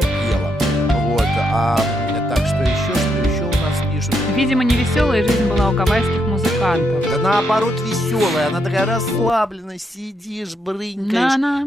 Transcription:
<<
  \new Staff \with { instrumentName = "Electric slide guitar" } { \time 4/4 \key g \mixolydian \tempo 4 = 103 d''4. f''8 g''4 f''4 | e''4 d''2~ d''8 r8 | r8 b'4. a'4 b'4 | a'2. r4 | }
  \new Staff \with { instrumentName = "Twelve-string acoustic guitar" } { \time 4/4 \key g \mixolydian <g, d g c' d' g'>8 <g c' d' g'>8 <g, d g c' d' g'>8 <g c' d' g'>8 <g c' d' g'>4 <g, d g c' d' g'>8 <g c' d' g'>8 | <g, d g c' d' g'>8 <g c' d' g'>8 <g, d g c' d' g'>8 <g c' d' g'>8 <g c' d' g'>4 <g, d g c' d' g'>8 <g c' d' g'>8 | <f c' f' a'>8 <c' f' a'>8 <f c' f' a'>8 <c' f' a'>8 <f c' f' a'>4 <f c' f' a'>8 <c' f' a'>8 | <f c' f' a'>8 <c' f' a'>8 <f c' f' a'>8 <c' f' a'>8 <f c' f' a'>4 <f c' f' a'>8 <c' f' a'>8 | }
  \new Staff \with { instrumentName = "Overdriven electric guitar" } { \clef bass \time 4/4 \key g \mixolydian <g, d g>8 <g, d>8 <g, d>8 <g, d>8 <g, d g>8 <g, d>8 <g, d>8 <g, d>8 | <g, d>8 <g, d g>8 <g, d>8 <g, d>8 <g, d g>8 <g, d>8 <g, d>8 <g, d>8 | <f, c f>8 <f, c>8 <f, c>8 <f, c>8 <f, c f>8 <f, c>8 <f, c>8 <f, c>8 | <f, c>8 <f, c f>8 <f, c>8 <f, c>8 <f, c f>8 <f, c>8 <f, c>8 <f, c>8 | }
  \new Staff \with { instrumentName = "Picked electric bass" } { \clef bass \time 4/4 \key g \mixolydian g,,4 d,4 g,,2 | g,,4 d,4 g,,2 | f,,4 c,4 f,,2 | r1 | }
  \new DrumStaff \with { instrumentName = "Drums" } \drummode { \time 4/4 <hh bd>8 bd8 <hh sn>8 bd8 <hh bd>4 <hh sn>4 | <hh bd>8 bd8 <hh sn>8 bd8 <hh bd>4 <hh sn>4 | <hh bd>8 bd8 <hh sn>8 <bd sn>8 <hh bd>4 <hh sn>4 | r4 r4 r4 r4 | }
>>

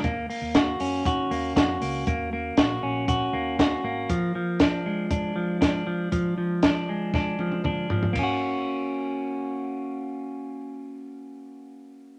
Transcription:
<<
  \new Staff \with { instrumentName = "Clean electric guitar" } { \time 4/4 \key ges \lydian \tempo 4 = 118 bes8 bes8 ges'8 des'8 ges'8 bes8 ges'8 bes8 | bes8 bes8 ges'8 des'8 ges'8 bes8 ges'8 bes8 | f8 f8 d'8 aes8 d'8 f8 d'8 f8 | f8 f8 d'8 aes8 d'8 f8 d'8 f8 |
<bes des' ges'>1~ | <bes des' ges'>1 | }
  \new Staff \with { instrumentName = "Fingered electric bass" } { \clef bass \time 4/4 \key ges \lydian ees,8 r16 ees,8. ges,8 ees8 ees,8 f,8 des,8 | ees,4 bes,,8 bes,,4 ees,4 aes,,8 | r1 | r1 |
r1 | r1 | }
  \new DrumStaff \with { instrumentName = "Drums" } \drummode { \time 4/4 <hh bd>8 hho8 <hh bd sn>8 hho8 <hh bd>8 hho8 <hh bd sn>8 hho8 | <hh bd>4 <hh bd sn>4 <hh bd>4 <hh bd sn>4 | <hh bd>4 <hh bd sn>4 <hh bd>4 <hh bd sn>4 | <hh bd>4 <hh bd sn>4 <bd sn>8 tommh16 tommh16 <bd toml>8 tomfh16 tomfh16 |
<bd cymr>4 r4 r4 r4 | r4 r4 r4 r4 | }
>>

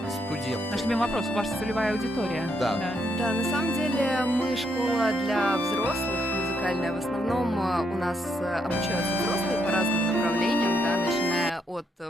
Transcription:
<<
  \new Staff \with { instrumentName = "Violin" } { \time 6/8 \key f \lydian \tempo 4. = 42 b''4 a''8 g''4 f''8 | a''4 b''8 c'''4 d'''8 | e'''4 r2 | \key g \dorian g''4 a''8 bes''4 c'''8 | }
  \new Staff \with { instrumentName = "Grand piano" } { \time 6/8 \key f \lydian g,16 d'16 g'16 d'16 e'16 d'16 c,16 c'16 g'16 c'16 d'16 c'16 | f,16 c'16 f'16 c'16 d'16 c'16 f'16 c'16 f''16 c'16 f'16 c'16 | c,16 c'16 g'16 c'16 d'16 c'16 f,16 c'16 f'16 c'16 d'16 c'16 | \key g \dorian bes,,16 d'16 f'16 d'16 e'16 d'16 f'16 d'16 g'16 d'16 f'16 d'16 | }
  \new Staff \with { instrumentName = "Cello" } { \time 6/8 \key f \lydian b4 a8 g4 f8 | a4 b8 c'4 d'8 | e'4 r2 | \key g \dorian g4 a8 bes4 c'8 | }
>>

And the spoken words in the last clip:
да, студенты? Наш любимый вопрос. Ваша целевая аудитория. Да. Да, на самом деле мы школа для взрослых, музыкальная. В основном э, у нас э, обучаются взрослые по разным направлениям, да, начиная от э,